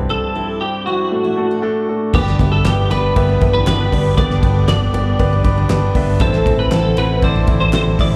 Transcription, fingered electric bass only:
2.14 2.35 G1 loud
2.39 2.60 G1 loud
2.65 2.86 G1 loud
2.90 3.11 G1 medium
3.16 3.37 G1 loud
3.42 3.62 G1 loud
3.66 3.87 G1 medium
3.93 4.13 G1 loud
4.18 4.38 G1 loud
4.43 4.64 G1 loud
4.68 4.89 G1 loud
4.93 5.14 G1 medium
5.20 5.40 G1 loud
5.45 5.66 G1 loud
5.69 5.90 G1 loud
5.95 6.16 G1 loud
6.20 6.41 A1 loud
6.46 6.67 A1 loud
6.72 6.93 A1 loud
6.98 7.18 A1 loud
7.23 7.43 A1 loud
7.48 7.69 A1 loud
7.73 7.94 A1 loud
7.99 8.15 A1 loud

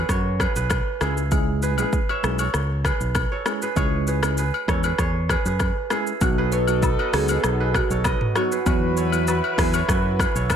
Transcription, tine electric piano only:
1.01 1.22 G#3 medium
1.01 1.22 C#4 medium
1.01 1.22 E4 medium
1.01 1.22 G#4 medium
1.31 1.74 G#3 medium
1.31 1.74 C#4 medium
1.31 1.74 E4 medium
1.31 1.75 G#4 loud
1.78 1.98 G#3 medium
1.78 1.98 C#4 medium
1.78 1.98 E4 medium
1.78 1.98 G#4 medium
2.23 2.44 G#3 medium
2.23 2.44 C#4 medium
2.23 2.44 E4 medium
2.23 2.44 G#4 medium
3.45 3.66 G#3 medium
3.45 3.66 C#4 medium
3.45 3.67 E4 medium
3.45 3.67 G#4 medium
3.76 4.19 G#3 loud
3.76 4.19 C#4 medium
3.76 4.19 E4 medium
3.76 4.19 G#4 loud
4.22 4.43 G#3 medium
4.22 4.43 C#4 medium
4.22 4.43 E4 medium
4.22 4.43 G#4 medium
4.68 4.89 G#3 medium
4.68 4.89 C#4 medium
4.68 4.89 E4 medium
4.68 4.89 G#4 medium
5.91 6.11 G#3 medium
5.91 6.11 C#4 medium
5.91 6.12 E4 medium
5.91 6.12 G#4 medium
6.21 6.64 F#3 medium
6.21 6.64 B3 medium
6.21 6.64 D#4 medium
6.21 6.64 F#4 loud
6.68 6.88 F#3 medium
6.68 6.88 B3 medium
6.68 6.88 D#4 medium
6.68 6.88 F#4 medium
7.13 7.34 F#3 medium
7.13 7.34 B3 medium
7.13 7.34 D#4 medium
7.13 7.34 F#4 medium
8.35 8.56 F#3 medium
8.35 8.56 B3 medium
8.35 8.56 D#4 medium
8.35 8.56 F#4 medium
8.66 9.09 F#3 loud
8.66 9.09 B3 medium
8.66 9.09 E4 medium
8.66 9.09 F#4 loud
9.12 9.33 F#3 medium
9.12 9.33 B3 medium
9.12 9.33 E4 medium
9.12 9.33 F#4 medium
9.58 9.79 F#3 medium
9.58 9.79 B3 medium
9.58 9.79 E4 medium
9.58 9.79 F#4 medium

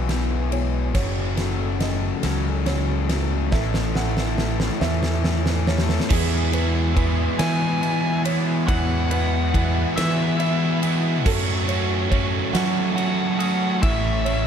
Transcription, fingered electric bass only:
0.00 0.95 B1 medium
0.95 2.11 F#1 medium
2.24 3.52 C#2 loud
3.52 4.68 A1 medium
4.81 5.97 E2 loud
6.11 7.26 E2 loud
7.40 8.70 E3 loud
8.68 9.84 E2 loud
9.97 11.26 E3 loud
11.26 12.41 F#2 loud
12.54 13.85 F#3 loud
13.83 14.46 A1 loud

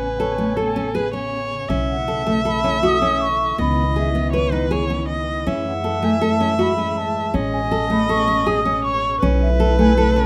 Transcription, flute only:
0.00 0.20 G#5 medium
0.19 0.76 C#5 medium
1.90 2.28 F#5 medium
2.26 2.47 A5 medium
2.46 2.83 B5 medium
2.84 3.22 D#6 loud
3.21 3.58 C#6 medium
3.59 3.94 B5 medium
3.98 4.49 E5 medium
5.67 6.06 F#5 medium
6.04 6.24 G#5 medium
6.23 6.62 A5 medium
6.61 6.99 B5 medium
6.97 7.35 A5 medium
7.53 7.93 G#5 medium
7.91 8.11 B5 medium
8.09 8.48 C#6 loud
8.47 8.85 D#6 loud
8.84 9.22 C#6 medium
9.41 9.76 E5 medium
9.79 9.96 G#5 medium
9.97 10.25 A5 medium

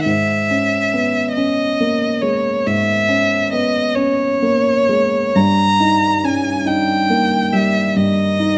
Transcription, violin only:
0.05 1.32 E5 soft
1.33 2.23 D#5 soft
2.22 2.68 C#5 soft
2.67 3.52 E5 medium
3.53 3.97 D#5 soft
3.95 5.37 C#5 medium
5.36 6.26 A#5 medium
6.24 6.68 G#5 soft
6.67 7.55 G5 soft
7.53 7.98 E5 soft
7.97 8.57 D#5 soft

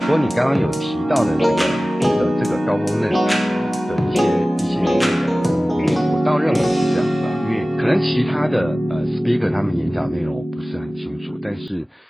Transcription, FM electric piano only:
0.00 1.40 F#3 medium
0.00 1.41 A#3 medium
0.00 1.42 C#4 medium
0.00 1.43 D#4 medium
0.00 1.44 A#4 loud
1.40 1.99 F#3 medium
1.40 2.02 A#3 medium
1.40 2.02 C#4 medium
1.40 2.02 D#4 medium
1.44 2.03 A#4 loud
2.00 2.87 F#3 medium
2.00 2.87 G#3 medium
2.00 2.88 B3 medium
2.00 2.88 D#4 medium
2.05 2.89 G#4 loud
3.11 4.15 F#3 medium
3.11 4.14 G#3 medium
3.11 4.15 B3 medium
3.11 4.17 D#4 medium
3.15 4.18 F#4 loud
4.15 4.68 F3 medium
4.15 4.69 G#3 medium
4.15 4.69 B3 medium
4.15 4.70 C#4 medium
4.19 4.70 G#4 loud
4.83 4.89 E3 medium
4.83 5.57 G#3 medium
4.83 5.02 B3 medium
4.83 5.03 C#4 medium
4.87 5.60 F3 medium
4.87 5.01 G#4 loud
5.02 5.26 B3 medium
5.02 5.26 G#4 medium
5.27 5.44 C#4 medium
5.27 5.44 A#4 medium
5.45 5.69 D#4 medium
5.45 5.69 B4 medium
5.70 6.11 B3 medium
5.70 6.10 G#4 medium
5.79 6.10 D#3 medium
5.84 6.12 F#3 medium
5.88 6.14 A#3 medium
5.92 6.16 C#4 medium
5.96 6.19 F#4 loud
6.47 10.44 D#3 medium
6.51 10.48 F#3 medium
6.55 10.52 A#3 medium
6.60 10.57 C#4 medium
6.60 10.60 F#4 loud

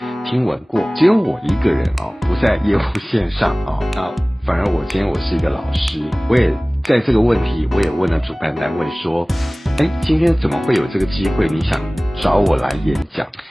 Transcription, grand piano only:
0.00 0.29 B2 medium
0.00 0.29 G#3 medium
0.00 0.29 B3 medium
0.00 0.29 F#4 medium
0.76 1.09 B2 medium
0.76 1.09 G#3 medium
0.76 1.09 B3 medium
0.76 1.09 G#4 medium
1.00 1.23 B5 medium
1.25 1.47 F#5 medium
1.49 1.77 B3 medium
1.49 1.77 C#4 medium
1.49 1.77 E4 medium
2.10 2.15 C#4 medium
2.10 2.16 D#4 medium
2.22 2.66 B3 medium
2.22 2.67 C#4 medium
2.22 2.67 E4 medium
3.44 3.61 G#3 medium
3.44 3.61 C4 medium
3.44 3.61 F#4 medium
3.80 4.19 G#3 medium
3.80 4.20 C4 medium
3.80 4.20 F#4 medium
4.66 4.99 G#3 medium
4.66 4.99 C4 medium
4.66 5.00 F#4 loud
5.15 5.83 B3 medium
5.15 5.83 C#4 medium
5.15 5.83 E4 loud
6.00 6.06 C#4 soft
6.00 6.06 E4 medium
6.12 6.57 B3 medium
6.12 6.57 C#4 medium
6.12 6.57 E4 medium
7.34 7.51 G#3 medium
7.34 7.51 B3 medium
7.34 7.51 F#4 medium
7.71 8.10 G#3 medium
7.71 8.10 B3 medium
7.71 8.10 F#4 medium
8.08 8.19 D#5 medium
8.20 8.31 E5 medium
8.32 8.55 F#5 medium
8.56 8.90 G#3 medium
8.56 8.90 B3 medium
8.56 8.90 F#4 medium
8.56 8.79 G#5 medium
8.81 9.26 B5 medium
9.29 9.46 B3 medium
9.29 9.46 C#4 medium
9.29 9.46 E4 medium
9.66 10.05 B3 medium
9.66 10.05 C#4 medium
9.66 10.05 E4 medium
10.51 10.85 B3 medium
10.51 10.85 C#4 medium
10.51 10.85 F#4 medium
11.24 11.47 G#3 medium
11.24 11.47 C4 medium
11.24 11.47 F#4 medium
11.73 11.84 G#3 medium
11.73 11.85 C4 medium
11.73 11.85 D#4 medium
11.98 12.42 G#3 medium
11.98 12.42 C4 medium
11.98 12.42 F#4 medium
12.95 13.02 B3 medium
12.95 13.02 C#4 medium
12.95 13.02 E4 loud

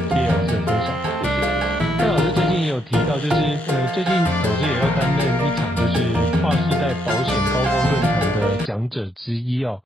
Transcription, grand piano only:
0.11 0.26 F3 medium
0.11 0.26 F4 medium
0.11 0.26 F5 medium
0.29 0.60 A#3 medium
0.29 0.61 A#4 medium
0.29 0.61 D5 medium
0.67 0.98 F3 medium
0.67 0.98 F4 medium
0.67 0.98 F5 medium
1.05 1.36 A3 medium
1.05 1.36 A4 medium
1.05 1.36 C5 medium
1.42 1.58 F3 medium
1.42 1.58 F4 medium
1.42 1.58 F5 medium
1.61 1.92 A3 medium
1.61 1.92 A4 medium
1.61 1.92 C5 medium
1.99 2.14 F3 medium
1.99 2.14 F4 medium
1.99 2.15 F5 medium
2.18 2.30 D4 medium
2.18 2.30 F4 medium
2.18 2.30 A#4 loud
2.36 2.49 D4 loud
2.36 2.49 F4 loud
2.36 2.49 A#4 loud
2.93 3.06 D4 medium
2.93 3.06 F4 medium
2.93 3.06 A#4 medium
3.30 3.43 D4 loud
3.30 3.43 F4 loud
3.30 3.43 A#4 loud
3.69 4.00 F3 loud
3.69 4.00 F4 medium
3.69 4.00 F5 medium
4.06 4.22 F3 medium
4.06 4.22 F4 medium
4.06 4.22 F5 medium
4.25 4.56 A3 medium
4.25 4.56 A4 medium
4.25 4.57 C5 medium
4.63 4.79 F3 medium
4.63 4.79 F4 loud
4.63 4.79 F5 medium
4.82 4.98 A3 medium
4.82 4.98 A4 medium
4.82 4.98 C5 medium
5.01 5.32 F3 medium
5.01 5.32 F4 medium
5.01 5.32 F5 medium
5.39 5.70 A#3 medium
5.39 5.70 A#4 medium
5.39 5.70 D5 medium
5.77 6.08 A#3 medium
5.77 6.08 A#4 medium
5.77 6.08 D5 medium
6.14 6.45 A#3 medium
6.14 6.46 A#4 medium
6.14 6.46 D5 medium
6.51 6.67 F3 medium
6.51 6.68 F4 medium
6.51 6.68 F5 medium
6.71 7.02 F3 medium
6.71 7.02 F4 medium
6.71 7.02 F5 medium
7.08 7.24 F3 medium
7.08 7.24 F4 medium
7.08 7.24 F5 medium
7.27 7.58 A3 medium
7.27 7.59 A4 medium
7.27 7.59 C5 medium
7.65 7.81 F3 medium
7.65 7.81 F4 medium
7.65 7.81 F5 medium
7.84 7.99 A3 medium
7.84 8.00 A4 medium
7.84 8.00 C5 medium
8.03 8.34 F3 medium
8.03 8.34 F4 medium
8.03 8.34 F5 medium
8.41 8.66 A#3 medium
8.41 8.66 A#4 medium
8.41 8.66 D5 medium

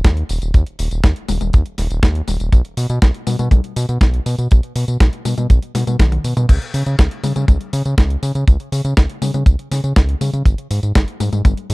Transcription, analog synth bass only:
0.04 0.23 D#2 medium
0.29 0.39 D#1 loud
0.42 0.51 D#1 medium
0.54 0.64 D#2 loud
0.79 0.88 D#1 medium
0.91 1.01 D#1 medium
1.04 1.13 D#2 medium
1.29 1.38 D#1 medium
1.41 1.50 D#1 medium
1.54 1.63 D#2 medium
1.78 1.87 D#1 loud
1.90 2.00 D#1 medium
2.03 2.22 D#2 medium
2.28 2.37 D#1 loud
2.40 2.49 D#1 medium
2.52 2.62 B1 loud
2.77 2.87 B2 medium
2.90 2.99 B2 medium
3.02 3.11 B1 medium
3.27 3.36 B2 medium
3.39 3.49 B2 medium
3.51 3.61 B1 medium
3.76 3.86 B2 loud
3.89 3.98 B2 medium
4.01 4.20 B1 medium
4.26 4.35 B2 loud
4.38 4.48 B2 medium
4.52 4.61 B1 loud
4.75 4.85 B2 medium
4.88 4.97 B2 medium
5.00 5.10 B1 medium
5.25 5.35 B2 medium
5.38 5.47 B2 medium
5.50 5.59 B1 loud
5.75 5.84 B2 loud
5.87 5.97 B2 medium
5.99 6.18 B1 loud
6.24 6.34 B2 medium
6.37 6.46 B2 medium
6.49 6.58 C#2 loud
6.74 6.83 C#3 medium
6.86 6.96 C#3 medium
6.99 7.08 C#2 medium
7.24 7.33 C#3 medium
7.36 7.45 C#3 medium
7.48 7.58 C#2 medium
7.73 7.82 C#3 loud
7.86 7.95 C#3 medium
7.98 8.17 C#2 medium
8.23 8.32 C#3 loud
8.35 8.44 C#3 medium
8.48 8.57 C#2 loud
8.72 8.82 C#3 medium
8.85 8.94 C#3 medium
8.98 9.07 C#2 medium
9.22 9.31 C#3 medium
9.34 9.44 C#3 medium
9.46 9.56 C#2 medium
9.71 9.81 C#3 loud
9.84 9.93 C#3 medium
9.96 10.15 C#2 medium
10.21 10.30 C#3 loud
10.33 10.43 C#3 medium
10.46 10.55 G#1 loud
10.71 10.80 G#2 medium
10.83 10.92 G#2 medium
10.96 11.05 G#1 medium
11.20 11.30 G#2 medium
11.33 11.42 G#2 medium
11.45 11.54 G#1 medium
11.70 11.73 G#2 loud

